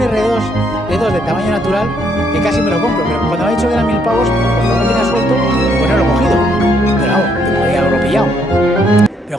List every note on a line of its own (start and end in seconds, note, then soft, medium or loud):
0.00 1.94 G#3 soft
0.00 0.85 C4 soft
0.00 0.13 D#4 soft
0.00 0.14 C6 soft
0.08 0.16 A#5 medium
0.14 0.24 G#1 soft
0.14 0.24 G#2 soft
0.14 0.23 G#3 soft
0.14 0.23 D#4 soft
0.14 0.52 D#4 soft
0.14 0.54 F4 medium
0.14 0.24 G#4 soft
0.14 0.24 C5 soft
0.14 0.42 C6 medium
0.14 0.52 C6 soft
0.34 0.43 G#1 soft
0.34 0.42 G#2 soft
0.34 0.42 G#3 soft
0.34 0.42 D#4 soft
0.34 0.42 G#4 soft
0.34 0.42 C5 soft
0.44 0.53 D#6 medium
0.52 0.61 G#1 soft
0.52 0.60 G#2 soft
0.52 0.61 G#3 soft
0.52 0.90 D#4 soft
0.52 0.61 D#4 soft
0.52 0.61 G#4 soft
0.52 0.61 C5 soft
0.52 0.79 C6 medium
0.52 0.89 C6 soft
0.72 0.79 G#1 soft
0.72 0.79 G#2 soft
0.72 0.79 G#3 soft
0.72 0.79 D#4 soft
0.72 0.80 G#4 soft
0.72 0.80 C5 soft
0.79 0.88 A#5 soft
0.88 0.96 F1 soft
0.88 0.97 F2 medium
0.88 0.97 G#3 soft
0.88 1.99 C#4 soft
0.88 1.61 F4 medium
0.88 0.97 F4 soft
0.88 1.25 G#4 soft
0.88 0.97 G#4 soft
0.88 0.96 C#5 soft
0.88 1.16 G#5 medium
0.88 1.25 C#6 soft
1.07 1.15 F1 soft
1.07 1.15 F2 soft
1.07 1.15 G#3 soft
1.07 1.16 F4 soft
1.07 1.15 G#4 soft
1.07 1.15 C#5 soft
1.16 1.25 G5 medium
1.25 1.33 F1 soft
1.25 1.34 F2 soft
1.25 1.34 G#3 soft
1.25 1.34 F4 soft
1.25 1.61 G#4 soft
1.25 1.34 G#4 soft
1.25 1.34 C#5 soft
1.25 1.43 G#5 medium
1.25 1.61 C#6 soft
1.44 1.51 F1 soft
1.44 1.51 F2 soft
1.44 1.52 G#3 soft
1.44 1.52 F4 soft
1.44 1.52 G#4 soft
1.44 1.53 C#5 soft
1.44 1.62 F5 medium
1.62 1.69 F1 soft
1.62 1.69 F2 soft
1.62 1.70 G#3 soft
1.62 1.97 C#4 soft
1.62 1.70 F4 soft
1.62 1.97 G#4 soft
1.62 1.71 G#4 soft
1.62 1.71 C#5 soft
1.62 1.89 G#5 medium
1.62 1.98 C#6 soft
1.80 1.88 F1 soft
1.80 1.88 F2 soft
1.80 1.87 G#3 soft
1.80 1.87 F4 soft
1.80 1.88 G#4 soft
1.80 1.88 C#5 soft
1.89 1.98 G5 soft
1.97 2.05 E1 soft
1.97 2.06 E2 medium
1.97 2.05 G#3 soft
1.97 3.04 G#3 soft
1.97 2.67 D4 medium
1.97 2.05 D4 soft
1.97 3.06 D4 soft
1.97 2.68 G#4 soft
1.97 2.06 G#4 soft
1.97 2.06 D5 soft
1.97 2.50 D6 medium
1.97 2.68 D6 soft
2.16 2.23 E1 soft
2.16 2.24 E2 soft
2.16 2.23 G#3 soft
2.16 2.23 D4 soft
2.16 2.24 G#4 soft
2.16 2.24 D5 soft
2.33 2.41 E1 medium
2.33 2.41 E2 medium
2.33 2.41 G#3 soft
2.33 2.40 D4 soft
2.33 2.42 G#4 soft
2.33 2.42 D5 soft
2.51 2.59 E1 soft
2.51 2.59 E2 soft
2.51 2.59 G#3 soft
2.51 2.59 D4 soft
2.51 2.59 G#4 soft
2.51 2.59 D5 soft
2.51 2.69 E6 medium
2.68 2.77 E1 soft
2.68 2.77 E2 soft
2.68 2.75 G#3 soft
2.68 2.75 D4 soft
2.68 3.04 E4 medium
2.68 3.07 G#4 soft
2.68 2.77 G#4 soft
2.68 2.76 D5 soft
2.68 3.04 D6 medium
2.68 2.87 D6 medium
2.87 2.94 E1 soft
2.87 2.95 E2 medium
2.87 2.94 G#3 soft
2.87 2.94 D4 soft
2.87 2.94 G#4 soft
2.87 2.94 D5 soft
2.87 3.04 B5 medium
3.04 3.12 D#2 medium
3.04 3.12 D#2 soft
3.04 4.09 A#3 soft
3.04 3.12 A#3 soft
3.04 4.07 D#4 soft
3.04 3.12 D#4 medium
3.04 3.38 F4 medium
3.04 3.12 G4 soft
3.04 3.11 A#4 soft
3.04 3.40 A#4 medium
3.04 3.32 C6 medium
3.04 3.38 D#6 soft
3.21 3.29 D#2 soft
3.21 3.29 D#2 medium
3.21 3.28 A#3 soft
3.21 3.28 D#4 soft
3.21 3.30 G4 soft
3.21 3.29 A#4 soft
3.34 3.37 A#5 medium
3.39 3.46 D#2 medium
3.39 3.47 D#2 medium
3.39 3.46 A#3 soft
3.39 3.46 D#4 soft
3.39 4.10 D#4 medium
3.39 3.47 G4 soft
3.39 3.46 A#4 soft
3.39 3.74 A#4 medium
3.39 3.65 G5 medium
3.39 3.74 D#6 soft
3.56 3.64 D#2 medium
3.56 3.64 A#3 soft
3.56 3.64 D#4 soft
3.56 3.64 G4 soft
3.56 3.64 A#4 medium
3.67 3.75 G#5 medium
3.73 3.81 D#2 soft
3.73 3.82 D#2 medium
3.73 3.81 A#3 soft
3.73 3.81 D#4 soft
3.73 3.81 G4 medium
3.73 3.81 A#4 soft
3.73 4.09 A#4 medium
3.73 3.93 G5 medium
3.73 4.09 D#6 medium
3.91 3.98 D#2 medium
3.91 3.99 D#2 soft
3.91 3.99 A#3 soft
3.91 3.99 D#4 soft
3.91 3.98 G4 soft
3.91 3.98 A#4 soft
4.09 5.13 A#1 medium
4.09 5.12 A#2 medium
4.09 4.26 G3 soft
4.09 5.14 G3 medium
4.09 4.46 C#4 medium
4.09 5.16 F4 medium
4.09 4.26 F4 medium
4.09 4.79 G4 medium
4.09 4.25 A#4 soft
4.09 4.26 C#5 soft
4.09 4.26 A#5 medium
4.09 4.80 C#6 medium
4.27 4.45 A#3 soft
4.27 4.45 C#4 soft
4.27 4.45 G4 medium
4.27 4.44 A#4 medium
4.27 4.62 C#6 medium
4.44 4.63 G3 soft
4.44 4.80 F4 medium
4.44 4.63 F4 medium
4.44 4.61 A#4 medium
4.44 4.63 C#5 medium
4.61 4.80 A#3 soft
4.61 4.81 C#4 soft
4.61 4.81 G4 medium
4.61 4.78 A#4 medium
4.61 4.80 D#6 medium
4.79 4.97 G3 soft
4.79 5.53 C#4 medium
4.79 4.97 F4 medium
4.79 5.17 G4 medium
4.79 4.96 A#4 medium
4.79 4.97 C#5 medium
4.79 5.16 C#6 medium
4.79 5.05 F6 medium
4.97 5.17 A#3 medium
4.97 5.17 C#4 soft
4.97 5.16 G4 soft
4.97 5.14 A#4 medium
5.07 5.10 F6 medium
5.15 6.25 C2 medium
5.15 6.24 C3 medium
5.15 6.25 A#3 medium
5.15 5.34 C4 medium
5.15 6.23 C#4 medium
5.15 5.33 E4 medium
5.15 5.33 A#4 medium
5.15 5.86 A#4 medium
5.15 5.33 C#5 medium
5.15 5.57 C#6 medium
5.15 5.23 E6 medium
5.33 5.52 A#3 medium
5.33 5.52 C#4 medium
5.33 5.52 G4 medium
5.33 5.52 C5 medium
5.33 5.51 C6 medium
5.50 5.70 C4 medium
5.50 5.88 C4 medium
5.50 5.70 E4 medium
5.50 5.70 A#4 medium
5.50 5.70 C#5 medium
5.50 5.69 E6 medium
5.69 5.88 A#3 medium
5.69 5.88 C#4 medium
5.69 5.88 G4 medium
5.69 5.88 C5 medium
5.69 5.88 C#6 medium
5.86 6.05 C4 medium
5.86 6.05 E4 medium
5.86 6.23 E4 medium
5.86 6.04 A#4 medium
5.86 6.25 A#4 medium
5.86 6.04 C#5 medium
5.86 6.15 G5 medium
5.86 6.24 C#6 medium
6.04 6.24 A#3 medium
6.04 6.24 C#4 medium
6.04 6.24 G4 medium
6.04 6.21 C5 medium
6.15 6.24 G#5 medium
6.23 6.61 F1 medium
6.23 6.61 F2 medium
6.23 6.42 F3 medium
6.23 6.59 G#3 medium
6.23 6.60 F4 medium
6.23 6.41 F4 medium
6.23 6.59 F4 medium
6.23 6.41 G#4 medium
6.23 6.62 G#4 medium
6.23 6.40 C5 medium
6.23 6.52 A#5 medium
6.23 6.61 C6 medium
6.41 6.61 G#3 medium
6.41 6.60 F4 medium
6.41 6.60 G#4 medium
6.41 6.61 G#4 medium
6.52 6.56 C6 medium
6.60 6.98 C#2 medium
6.60 6.99 C#2 medium
6.60 6.78 F3 medium
6.60 6.97 G#3 medium
6.60 6.99 F4 medium
6.60 6.97 F4 medium
6.60 6.78 F4 medium
6.60 6.99 F4 medium
6.60 6.78 G#4 medium
6.60 6.78 F5 medium
6.60 6.68 C#6 medium
6.60 6.98 G#6 medium
6.79 6.98 G#3 soft
6.79 6.98 F4 medium
6.79 6.98 G#4 soft
6.79 6.98 G#5 medium
6.87 6.92 D#6 medium
6.97 7.37 C2 medium
6.97 7.16 G3 soft
6.97 7.37 G3 medium
6.97 7.35 E4 medium
6.97 7.38 E4 medium
6.97 7.16 E4 medium
6.97 7.36 E4 medium
6.97 7.16 E4 medium
6.97 7.16 C5 medium
6.97 7.26 G#5 medium
6.97 7.35 G6 medium
7.15 7.36 C4 soft
7.15 7.36 G4 soft
7.15 7.36 E5 soft
7.27 7.34 G5 soft
7.35 8.31 F1 medium
7.35 8.12 F2 medium
7.35 7.74 G#3 medium
7.35 7.55 G#3 medium
7.35 8.30 C4 medium
7.35 7.54 F4 medium
7.35 7.74 F4 medium
7.35 7.55 F4 soft
7.35 7.54 C5 medium
7.35 7.74 G5 medium
7.35 7.74 G#6 medium
7.54 7.75 C4 soft
7.54 7.74 G#4 medium
7.54 7.75 G#4 soft
7.54 7.74 F5 soft
7.74 8.13 G#3 medium
7.74 7.95 G#3 soft
7.74 7.94 F4 medium
7.74 8.31 F4 medium
7.74 8.13 F4 medium
7.74 7.95 F4 soft
7.74 7.94 C5 medium
7.74 8.13 F5 medium
7.74 8.13 G#6 soft
7.92 8.14 C4 soft
7.92 8.12 G#4 medium
7.92 8.14 G#4 soft
7.92 8.12 F5 soft
8.10 8.40 C#3 medium
8.10 8.21 C#3 medium
8.10 8.31 G#3 soft
8.10 8.39 C#4 medium
8.10 8.30 F4 soft
8.10 8.31 F4 soft
8.10 8.30 C5 soft
8.10 8.39 C#5 medium
8.10 8.40 C#5 medium
8.30 8.51 C4 soft
8.30 8.50 G#4 soft
8.30 8.51 G#4 soft
8.30 8.50 F5 soft
8.40 8.46 D#3 soft
8.40 8.51 D#3 medium
8.40 8.50 D#4 soft
8.40 8.51 D#5 medium
8.40 8.47 D#5 soft
8.48 8.59 F2 medium
8.48 8.78 F3 medium
8.48 8.76 F3 medium
8.48 8.78 F3 medium
8.48 8.77 F3 medium
8.48 8.63 F3 medium
8.48 8.76 F4 medium
8.48 8.56 F5 medium
8.48 8.78 F5 medium
8.53 8.78 F5 medium
8.76 8.87 G2 medium
8.76 8.86 G3 medium
8.76 8.87 G3 medium
8.76 8.86 G4 medium
8.76 8.85 G5 medium
8.76 8.88 G5 medium
8.76 8.87 G5 medium
8.84 9.06 G#2 medium
8.84 9.06 G#3 medium
8.84 8.99 G#3 medium
8.84 9.06 G#4 medium
8.84 9.06 G#5 medium
8.89 9.06 G#3 medium